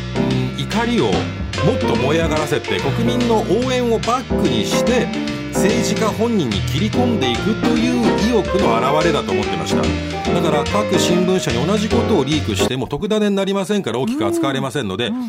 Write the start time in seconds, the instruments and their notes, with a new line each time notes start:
Already playing: upright bass B1
0.15 grand piano E3 G3 A#3 D4, ride
0.30 upright bass C2, kick, ride
0.71 hi-hat pedal, ride
0.98 upright bass A#1, ride
1.12 upright bass G1, kick, snare, ride
1.40 kick
1.53 upright bass F#1, hi-hat pedal, ride
1.58 hollow-body jazz guitar C5
1.81 grand piano F3 A3 B3 D4, hollow-body jazz guitar A#4, ride
1.95 upright bass G1, kick, ride
1.99 hollow-body jazz guitar B4
2.23 hollow-body jazz guitar D4, kick
2.36 hi-hat pedal, ride
2.41 hollow-body jazz guitar F4
2.64 hollow-body jazz guitar A4, ride
2.78 upright bass B1, hollow-body jazz guitar B4, kick, ride
3.05 grand piano F3 A3 B3 D4
3.20 hi-hat pedal, ride
3.61 upright bass C2, kick, ride
4.03 upright bass D#2, kick, hi-hat pedal, ride
4.30 grand piano E3 G3 A#3 C4 D4, kick
4.44 upright bass E2, kick, ride
4.71 grand piano E3 G3 A#3 C4 E4, hollow-body jazz guitar C4 C5
4.86 upright bass D2, hollow-body jazz guitar G3 G4, kick, hi-hat pedal, ride
5.13 hollow-body jazz guitar D3 D4, ride
5.27 upright bass C2, kick, ride
5.55 grand piano E3 G3 A#3 C4 D4
5.69 upright bass A#1, kick, hi-hat pedal, ride
5.96 ride
6.10 upright bass G1, kick
6.51 upright bass E1, kick, hi-hat pedal, ride
6.78 ride
6.93 upright bass G1, grand piano E3 G3 A#3 C4 D4, kick, ride
7.23 hollow-body jazz guitar G4
7.34 upright bass A#1, kick, hi-hat pedal, ride
7.38 hollow-body jazz guitar F4
7.63 hollow-body jazz guitar D#4, snare
7.76 upright bass C2, kick, ride
7.80 hollow-body jazz guitar E4
7.95 hollow-body jazz guitar G4
8.03 grand piano E3 G3 A#3 C4 E4, snare, ride
8.08 hollow-body jazz guitar A#4
8.18 upright bass D2, kick, hi-hat pedal, ride
8.23 hollow-body jazz guitar D5
8.45 hollow-body jazz guitar C5, kick, ride
8.59 upright bass E2, grand piano E3 G3 A#3 C4 D4, kick, ride
8.64 hollow-body jazz guitar A#4
8.87 hollow-body jazz guitar C5
9.01 upright bass D2, hollow-body jazz guitar A4, kick, hi-hat pedal, ride
9.28 hollow-body jazz guitar F#4, ride
9.42 upright bass G2, hollow-body jazz guitar G4, kick, ride
9.69 grand piano E3 G3 A#3 C4 D4, hollow-body jazz guitar A#3, ride
9.83 upright bass E2, hollow-body jazz guitar D4, kick, hi-hat pedal, ride
10.10 hollow-body jazz guitar G4, ride
10.25 upright bass F2, grand piano D#3 G3 A3 C4 F4, kick, ride
10.30 hollow-body jazz guitar A4
10.54 hollow-body jazz guitar A#4
10.66 upright bass G2, kick, hi-hat pedal, ride
10.71 hollow-body jazz guitar C5
10.93 grand piano D#3 G3 A3 C4 D#4, hollow-body jazz guitar D5, ride
11.08 upright bass A2, kick, ride
11.12 hollow-body jazz guitar D#5
11.21 upright bass F2
11.35 upright bass D#2
11.49 upright bass F2, kick, hi-hat pedal, ride
11.77 ride
11.90 upright bass F#2, grand piano D#3 G#3 A3 C4 F#4, kick, ride
12.18 muted upright bass stroke
12.32 upright bass F#1, kick, hi-hat pedal, ride
12.59 grand piano D#3 G#3 A3 C4 F#4, ride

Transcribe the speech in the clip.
うん、怒りをもっと燃え上がらせて、国民の応援をバックにして、政治家本人に切り込んでいくという意欲の表れだと思ってました。だから各新聞社に同じことをリークしても特ダネになりませんから大きく扱われませんので、